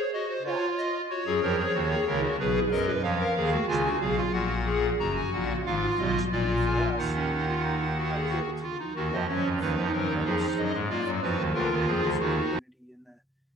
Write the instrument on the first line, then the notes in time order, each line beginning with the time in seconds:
pipe organ
Already playing: C#5
0.13 F#4 D#5
0.29 C5
0.46 F4 C#5
0.78 D#5
1.10 F#4 C#5
1.26 F#2 F#3 G#4
1.42 F2 F3 A#4
1.58 G#4
1.74 D#2 D#3 F#4
1.90 G#4
2.06 C#2 C#3 A#4
2.22 F#4
2.39 B1 B2 G#4 B4
2.71 F#2 F#3 A#4 D#5
2.87 B4
3.03 F2 F3 C#5 F5
3.20 A#4
3.36 D#2 D#3 G#4
3.52 F#4
3.68 C#2 C#3 F4 G#5
3.84 F#4
4.01 B1 B2 G#4 F5
4.17 F4
4.33 A#1 A#2 F#4 F#5
4.66 G#4
4.99 F#1 F#2 F#4 A#5
5.16 G#5
5.32 A#1 A#2 F#5
5.65 G#1 G#2 F4 F5
5.98 B1 B2 D#5
6.31 A#1 A#2 F4 D5
6.65 G#5
6.98 D#2 D#3 D#4 F#5
7.14 C#4
7.32 D#4
7.48 F4
7.64 D#4
7.97 F#4
8.13 G#4
8.30 F#4
8.63 F4
8.79 D#4
8.96 D#2 D#3 F#4
9.12 F2 F3 D#5
9.28 F#2 F#3 C#4 C#5
9.44 F2 F3
9.61 D#2 D#3 D#4 B4
9.77 F2 F3
9.93 F#2 F#3 A#4
10.10 D#2 D#3
10.25 F2 F3 G#4
10.57 F#2 F#3 D#5
10.73 G#2 G#3
10.89 A#3 F4 D5
11.06 F#2 F#3
11.22 F2 F3 F#4 B4
11.38 D#2 D#3
11.54 D2 D3 F4 A#4
11.71 D#2 D#3
11.87 F2 F3 G#4
12.03 D2 D3
12.20 D#2 D#3 D#4 F#4
12.52 F2 F3